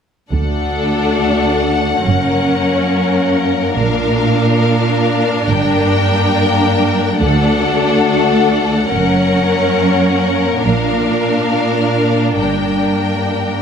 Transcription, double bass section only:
0.32 0.72 D2 soft
2.06 2.46 F#1 soft
3.78 4.18 A#1 medium
5.49 5.89 G1 medium
7.21 7.60 D2 medium
8.92 9.32 F#1 soft
10.65 11.05 A#1 soft
12.40 12.82 G1 soft

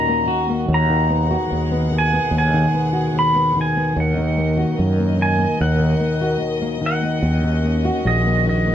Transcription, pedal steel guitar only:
0.00 0.46 A#5 medium
0.74 1.98 A#5 medium
1.98 2.37 G#5 medium
2.38 3.18 G#5 medium
3.19 3.59 B5 loud
3.61 4.00 G#5 medium
4.00 4.76 F#5 medium
5.22 5.61 G#5 medium
5.61 6.38 F#5 medium
6.86 8.03 F#5 loud
8.07 8.48 D#5 medium
8.49 8.74 D#5 medium

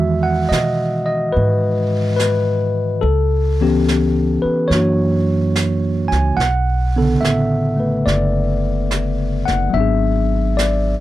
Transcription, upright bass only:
0.00 0.47 E2 medium
0.51 1.31 B2 medium
1.36 2.99 G#2 medium
3.03 4.40 C#2 medium
4.44 muted upright bass stroke soft
4.70 6.08 F#2 medium
6.12 6.36 C#2 medium
6.37 7.18 B1 medium
7.22 8.02 A1 medium
8.06 9.44 F#1 medium
9.48 9.72 F#1 medium
9.74 11.00 G#1 medium

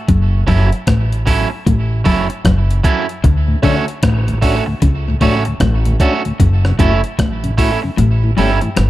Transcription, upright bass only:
0.09 0.43 F#1 loud
0.48 0.69 F#1 loud
0.88 1.43 A1 medium
1.67 2.01 A1 medium
2.06 2.27 F#1 medium
2.45 2.79 F#1 medium
3.25 3.58 D2 medium
3.64 3.85 D2 medium
4.04 4.58 A1 medium
4.83 5.16 C#2 medium
5.21 5.42 A1 medium
5.61 5.95 A1 loud
6.40 6.74 F#1 medium
6.80 7.00 F#1 medium
7.19 7.74 A1 medium
7.98 8.32 A1 loud
8.38 8.58 G1 medium
8.77 8.90 G1 medium

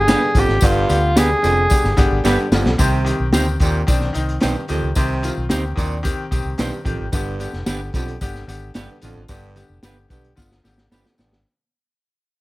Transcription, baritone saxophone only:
0.08 0.30 G2 medium
0.36 0.57 F2 medium
0.62 1.00 G2 loud
1.44 1.65 F2 medium
2.25 2.46 G2 medium
2.52 2.74 F2 medium
2.80 3.17 C3 medium
3.61 3.82 A#2 medium
4.42 4.64 G2 medium
4.69 4.91 F2 medium
4.96 5.34 C3 loud
5.77 5.99 A#2 medium
6.58 6.80 G2 medium
6.85 7.07 F2 medium
7.12 7.50 G2 medium
7.94 8.16 F2 medium
8.75 8.97 G2 medium
9.02 9.24 F2 medium
9.29 9.67 G2 loud
10.10 10.32 G2 medium
10.92 11.13 F2 medium
11.18 11.40 G2 medium

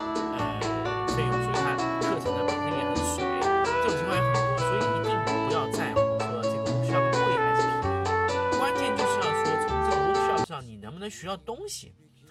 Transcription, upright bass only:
0.39 1.05 A1 medium
1.09 2.19 B1 medium
2.24 2.90 F#2 medium
2.95 4.05 E2 medium
4.11 4.77 B1 medium
4.81 5.90 A1 medium
5.96 6.62 A2 medium
6.66 7.76 B1 medium
7.82 8.48 F#2 medium
8.51 9.61 G2 medium
9.68 10.33 D2 medium
10.38 10.44 A1 medium

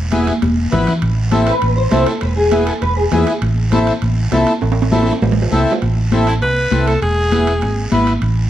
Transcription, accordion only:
0.12 0.33 B3 medium
0.12 0.33 E4 medium
0.12 0.33 G#4 medium
0.72 0.93 B3 medium
0.72 0.93 E4 medium
0.72 0.93 B4 medium
1.31 1.53 C4 medium
1.31 1.53 E4 medium
1.31 1.53 A4 medium
1.91 2.12 C4 medium
1.91 2.13 E4 medium
1.91 2.13 A4 medium
2.51 2.73 B3 medium
2.51 2.73 E4 medium
2.51 2.73 G#4 medium
3.11 3.33 B3 medium
3.11 3.33 E4 medium
3.11 3.33 G#4 medium
3.72 3.93 C4 medium
3.72 3.93 E4 medium
3.72 3.93 A4 medium
4.31 4.53 C4 medium
4.31 4.53 E4 medium
4.31 4.53 A4 loud
4.91 5.13 C4 medium
4.91 5.13 E4 medium
4.91 5.13 A4 medium
5.52 5.73 C4 medium
5.52 5.73 E4 medium
5.52 5.73 A4 medium
6.12 6.33 C4 medium
6.12 6.33 E4 medium
6.12 6.34 A4 medium
6.72 6.93 C4 medium
6.72 6.93 E4 medium
6.72 6.93 A4 medium
7.31 7.53 B3 medium
7.31 7.53 E4 medium
7.31 7.53 G#4 medium
7.92 8.13 B3 medium
7.92 8.13 E4 medium
7.92 8.13 B4 medium

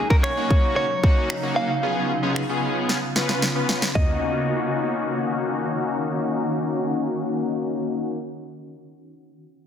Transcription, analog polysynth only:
0.10 0.30 A#3 medium
0.10 0.30 C#4 medium
0.10 0.30 D#4 medium
0.10 0.30 F#4 medium
0.37 0.85 A#3 medium
0.37 0.85 C#4 medium
0.37 0.85 D#4 medium
0.37 0.85 F#4 medium
1.03 1.32 A#3 medium
1.03 1.32 C#4 medium
1.03 1.32 D#4 medium
1.03 1.32 F#4 medium
1.43 1.72 A#3 medium
1.43 1.72 C#4 medium
1.43 1.72 D#4 medium
1.43 1.72 F#4 medium
1.83 2.12 B3 medium
1.83 2.12 C#4 medium
1.83 2.12 F4 medium
1.83 2.12 G#4 medium
2.23 2.42 B3 medium
2.23 2.42 C#4 medium
2.23 2.42 F4 medium
2.23 2.42 G#4 loud
2.49 2.97 B3 medium
2.49 2.97 C#4 medium
2.49 2.97 F4 medium
2.49 2.98 G#4 loud
3.16 3.45 B3 medium
3.16 3.45 C#4 medium
3.16 3.45 F4 medium
3.16 3.45 B4 loud
3.55 3.84 B3 medium
3.55 3.84 C#4 medium
3.55 3.84 F4 medium
3.55 3.85 B4 medium
3.95 8.18 A#3 medium
3.95 8.18 C#4 medium
3.95 8.18 D#4 medium
3.95 8.18 F#4 medium

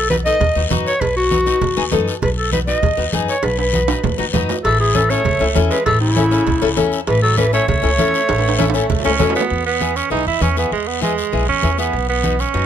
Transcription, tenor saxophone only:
4.65 4.79 E3 medium
4.79 4.95 E3 medium
4.95 5.12 E3 medium
5.10 5.56 A3 medium
5.70 5.85 G#3 medium
5.86 6.00 E3 medium
6.00 6.88 C#3 medium
7.07 7.22 E3 medium
7.22 7.36 F#3 medium
7.37 7.52 E3 medium
7.54 7.68 A3 medium
7.68 9.01 A3 medium
9.05 9.34 C#4 medium
9.36 9.64 B3 medium
9.66 9.98 B3 medium
9.96 10.11 C#4 medium
10.11 10.26 D#4 medium
10.27 10.44 E4 medium
10.42 10.57 C#4 medium
10.58 10.72 B3 medium
10.72 10.89 G#3 medium
10.88 11.02 B3 medium
11.03 11.45 G#3 medium
11.49 11.77 C#4 medium
11.79 12.07 B3 medium
12.09 12.41 B3 medium
12.40 12.65 C#4 medium

